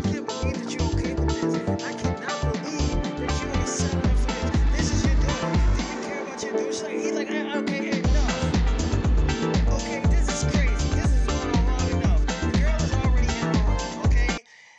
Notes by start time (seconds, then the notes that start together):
0.04 G2 A#3 D4 E4 G4 A4 A5, snare, closed hi-hat, riser
0.17 closed hi-hat
0.28 A4 A#4 C5 E5, open hi-hat
0.42 E2 A#3 D4 E4 G4 A5, closed hi-hat
0.54 snare, closed hi-hat
0.66 muted clean electric guitar stroke, closed hi-hat
0.78 E2 A#3 D4 E4 G4, muted clean electric guitar stroke, open hi-hat
0.92 G1, closed hi-hat
1.03 muted clean electric guitar stroke, snare, closed hi-hat
1.17 D2 A#3 D4 E4 G4 A4, closed hi-hat
1.28 A4 A#4 E5, open hi-hat
1.42 E3 A#3 D4 E4 G4 A4, closed hi-hat
1.54 A4 A#4 E5, snare, closed hi-hat
1.67 G2 A#3 D4 E4 G4 A5, closed hi-hat
1.79 open hi-hat
1.92 muted clean electric guitar stroke, closed hi-hat
2.04 F2 C4 D4 F4 G4 A4 G5, snare, closed hi-hat
2.17 closed hi-hat
2.28 G4 A4 D5, open hi-hat
2.42 D2 C4 D4 F4 G4 A4 D5, closed hi-hat
2.54 snare, closed hi-hat
2.66 muted clean electric guitar stroke, closed hi-hat
2.78 D2 C4 D4 F4 G4 C5, muted clean electric guitar stroke, open hi-hat
2.92 F1, closed hi-hat
3.03 muted clean electric guitar stroke, snare, closed hi-hat
3.17 D2 C4 D4 F4 G4 A4, closed hi-hat
3.28 D2 G4 A4 C5, open hi-hat
3.42 F1 C4 D4 F4 G4 A4, closed hi-hat
3.53 F1 G4 A4 D5, snare, closed hi-hat
3.67 C4 D4 F4 G4 A4, closed hi-hat
3.79 F2, open hi-hat
3.91 F2, muted clean electric guitar stroke, closed hi-hat
4.04 G2 A#3 D4 E4 G4 A4 A5, kick, snare, closed hi-hat
4.17 closed hi-hat
4.28 A4 A#4 C5 E5, snare, open hi-hat
4.42 E2 A#3 D4 E4 G4 A5, closed hi-hat
4.54 kick, snare, closed hi-hat
4.67 muted clean electric guitar stroke, closed hi-hat
4.78 E2 A#3 D4 E4 G4 A#4, muted clean electric guitar stroke, snare, open hi-hat
4.92 G1, closed hi-hat
5.03 D2 A#3 D4 E4 G4 A4, muted clean electric guitar stroke, kick, snare, closed hi-hat
5.17 D2, closed hi-hat
5.28 A4 A#4 C5 D5, snare, open hi-hat
5.42 E3 A#3 D4 E4 G4 A5, closed hi-hat
5.53 A4 A#4 E5, kick, snare, closed hi-hat
5.67 G2, closed hi-hat
5.79 A#3 D4 E4 G4 A#4, snare, open hi-hat
5.91 muted clean electric guitar stroke, closed hi-hat
6.04 A3 D4 E4 G4 A4
6.42 A3 D4 E4 G4 A4
6.54 A3 D4 E4 G4 A4
6.92 A3 D4 E4 G4 A4
7.04 A3 D4 E4 G4 A4
7.29 A3 D4 E4 G4 A4
7.54 A3 D4 E4 G4 A4
7.67 snare
7.79 A3 D4 E4 G4 A4
7.92 snare
8.04 G2 A#3 D4 E4 G4 A4 A5, kick, closed hi-hat, crash, downlifter, shaker
8.17 closed hi-hat, shaker
8.28 G4 A4 A#4 C5 E5, snare, open hi-hat, shaker
8.42 E2 A#3 D4 E4 G4 A5, closed hi-hat, shaker
8.54 kick, snare, closed hi-hat, shaker
8.67 G4 A4 A#4 E5, closed hi-hat, shaker
8.79 E2 A#3 D4 E4 G4, open hi-hat, shaker
8.92 G1, muted clean electric guitar stroke, closed hi-hat, shaker
9.04 muted clean electric guitar stroke, kick, closed hi-hat, shaker
9.17 D2 A#3 D4 E4 G4 A4, closed hi-hat, shaker
9.29 G4 A4 A#4 G5, open hi-hat, shaker
9.42 E3 A#3 D4 E4 G4 A4, closed hi-hat, shaker
9.54 kick, snare, closed hi-hat, shaker
9.67 G2 A#3 D4 E4 G4 A5, closed hi-hat
9.79 open hi-hat, shaker
9.92 muted clean electric guitar stroke, closed hi-hat, shaker
10.04 F2 C4 D4 F4 G4 A4 G5, kick, closed hi-hat, shaker
10.17 closed hi-hat, shaker
10.28 G4 A4 D5 F5, snare, open hi-hat, shaker
10.42 D2 C4 D4 F4 G4 A4 D5, closed hi-hat, shaker
10.54 kick, snare, closed hi-hat, shaker
10.67 G4 A4 D5 F5, closed hi-hat, shaker
10.79 D2 C4 D4 F4 G4 C5, open hi-hat, shaker
10.92 F1, muted clean electric guitar stroke, closed hi-hat, shaker
11.04 muted clean electric guitar stroke, kick, closed hi-hat, shaker
11.17 D2 C4 D4 F4 G4 A4, closed hi-hat, shaker
11.28 D2 G4 A4 D5 F5 A5, open hi-hat, shaker
11.42 F1 C4 D4 F4 G4 A4, closed hi-hat, shaker
11.54 F1, kick, snare, closed hi-hat, shaker
11.67 C4 D4 F4 G4 A4, closed hi-hat
11.79 F2 C5, open hi-hat, shaker
11.91 F2, muted clean electric guitar stroke, closed hi-hat, shaker
12.04 G2 A#3 D4 E4 G4 A4 A5, kick, closed hi-hat, shaker
12.17 closed hi-hat, shaker
12.28 G4 A4 A#4 C5 E5, snare, open hi-hat, shaker
12.42 E2 A#3 D4 E4 G4 A5, closed hi-hat, shaker
12.54 kick, snare, closed hi-hat, shaker
12.66 G4 A4 A#4 E5, closed hi-hat, shaker
12.79 E2 A#3 D4 E4 G4, open hi-hat, shaker
12.92 G1, muted clean electric guitar stroke, closed hi-hat, shaker
13.04 muted clean electric guitar stroke, kick, closed hi-hat, shaker
13.17 D2 A#3 D4 E4 G4 A4, closed hi-hat, shaker
13.29 G4 A4 A#4 E5, open hi-hat, shaker
13.42 E3 A#3 D4 E4 G4 A4, closed hi-hat, shaker
13.54 kick, snare, closed hi-hat, shaker
13.67 G2 A#3 D4 E4 G4 C5 A5, closed hi-hat
13.79 open hi-hat, shaker
13.92 muted clean electric guitar stroke, closed hi-hat, shaker
14.04 F2 C4 D4 F4 G4 A4 G5, kick, closed hi-hat, shaker
14.17 closed hi-hat, shaker
14.29 G4 A4 D5 F5, snare, open hi-hat, shaker